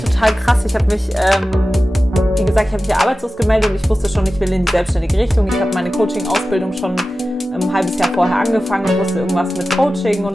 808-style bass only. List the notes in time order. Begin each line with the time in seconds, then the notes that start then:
0.06 B1
0.48 B1
0.80 B1
1.32 F#2
1.43 B1
1.53 B1
1.74 B1
1.95 B1
2.16 F#1
2.37 G#1
2.47 F#1
3.42 F#1
3.84 F#1
4.15 F#1
4.89 F#1
5.10 F#1
5.31 B1